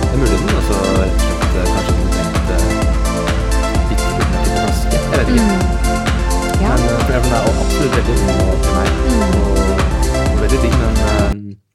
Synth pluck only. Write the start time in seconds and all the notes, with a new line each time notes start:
0.03 E5
0.26 E5
0.61 A5
0.84 E5
0.96 E5
1.19 D5
1.42 E5
1.66 A5
1.77 E5
1.89 E5
2.12 E5
2.47 A5
2.70 E5
2.82 E5
3.05 D5
3.28 E5
3.51 A5
3.63 E5
3.75 F5
3.98 F5
4.33 A5
4.56 F5
4.68 F5
4.91 D5
5.14 F5
5.38 A5
5.49 F5
5.61 F5
5.84 F5
6.19 A5
6.42 F5
6.54 F5
6.77 D5
7.00 F5
7.24 A5
7.35 F5
7.47 E5
7.70 E5
8.05 A5
8.28 E5
8.40 E5
8.63 D5
8.86 E5
9.10 A5
9.21 E5
9.33 E5
9.56 E5
9.91 A5
10.14 E5
10.26 E5
10.49 D5
10.72 E5
10.96 A5
11.07 E5
11.19 E5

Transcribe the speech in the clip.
Det er mulig den også rett og slett eh, kanskje kunne trengt uh, bitte litt mer tid på flaske. Jeg vet ikke. Mm. Ja. Men, eh, for den er absolutt veldig ung og primær, Mm. og, og veldig digg, men uh,